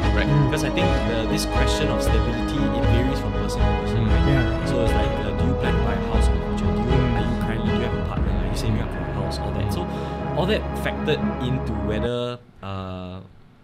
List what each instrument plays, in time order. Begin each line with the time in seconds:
0.02 detuned saw bass G#1, double bass section G#1, cello section G#2, ambient pad D#3 G#3 G#4 B4, french horn section D#4, viola section G#4 B4, violin section D#5 G#5, taiko
0.30 felt piano B5
0.52 double bass section G#1, cello section G#2, french horn section D#4, viola section G#4 B4, violin section D#5 G#5
0.71 french horn section C#4, violin section C#5
0.78 double bass section G#1, cello section G#2, viola section G#4 B4, violin section D#5 G#5, taiko
0.87 french horn section E4, violin section E5
1.03 double bass section G#1, cello section G#2, french horn section D#4, viola section G#4 B4, violin section D#5 G#5
1.28 double bass section G#1, cello section G#2, viola section G#4 B4, violin section D#5 G#5
1.54 double bass section G#1, cello section G#2, viola section G#4 B4, violin section D#5 G#5, felt piano D#6, taiko
1.80 double bass section G#1, cello section G#2, french horn section C#4, viola section G#4 B4, violin section C#5 D#5 G#5
2.05 double bass section G#1, cello section G#2, french horn section D#4, viola section G#4 B4, violin section D#5 G#5, taiko
2.32 felt piano G#5 G#6
2.56 double bass section G#1, cello section G#2, french horn section C#4, viola section G#4 B4, violin section C#5 D#5 G#5
2.82 double bass section G#1, cello section G#2, viola section G#4 B4, violin section D#5 G#5, taiko
3.08 double bass section G#1, cello section G#2, french horn section B3, viola section G#4 B4, violin section B4 D#5 G#5
3.33 double bass section G#1, cello section G#2, viola section G#4 B4, violin section D#5 G#5
3.59 double bass section G#1, cello section G#2, viola section G#4 B4, violin section D#5 G#5, taiko
3.84 double bass section G#1, cello section G#2, viola section G#4 B4, violin section D#5 G#5
4.09 double bass section E1, detuned saw bass E1, cello section E2, ambient pad E3 G#3 G#4, french horn section E4, viola section G#4 B4, violin section E5 G#5, taiko
4.36 felt piano F#6
4.61 double bass section E1, cello section E2, french horn section C#4, viola section G#4 B4, violin section C#5 E5 G#5
4.86 double bass section E1, cello section E2, viola section G#4 B4, violin section E5 G#5, taiko
5.12 double bass section E1, cello section E2, french horn section B3, viola section G#4 B4, violin section B4 E5 G#5
5.37 double bass section E1, cello section E2, viola section G#4 B4, violin section E5 G#5
5.62 double bass section E1, cello section E2, french horn section A#3, viola section G#4 B4, violin section A#4 E5 G#5, taiko
5.87 double bass section E1, cello section E2, viola section G#4 B4, violin section E5 G#5
6.13 double bass section E1, cello section E2, french horn section G#3, viola section G#4 B4, violin section G#4 E5 G#5, taiko
6.39 taiko low
6.63 double bass section E1, cello section E2, viola section G#4 B4, violin section E5 G#5, taiko low
6.89 double bass section E1, cello section E2, viola section G#4 B4, violin section E5 G#5, taiko
7.15 double bass section E1, cello section E2, viola section G#4 B4, violin section E5 G#5, felt piano G#5 G#6
7.40 double bass section E1, cello section E2, viola section G#4 B4, violin section E5 G#5, taiko high
7.65 double bass section E1, cello section E2, viola section G#4 B4, violin section E5 G#5, taiko high
7.91 double bass section E1, cello section E2, viola section G#4 B4, violin section E5 G#5, taiko low
8.16 detuned saw bass C#2, cello section C#2, ambient pad E3 G#3 G#4 D#5, french horn section E3 D#5, viola section E4, violin section G#4 G#5, taiko, impact
8.41 cello section C#2, viola section E4
8.68 cello section C#2, viola section D#4
8.93 cello section C#2, viola section E4, felt piano G#6
9.18 cello section C#2, viola section E4
9.69 cello section C#2, viola section D#4
9.95 cello section C#2, viola section E4
10.21 cello section C#2, viola section E4
10.46 cello section C#2, viola section E4
10.71 cello section C#2, viola section D#4
10.96 cello section C#2, viola section E4
11.22 cello section C#2, viola section E4
11.73 cello section C#2, viola section D#4
11.99 cello section C#2, viola section E4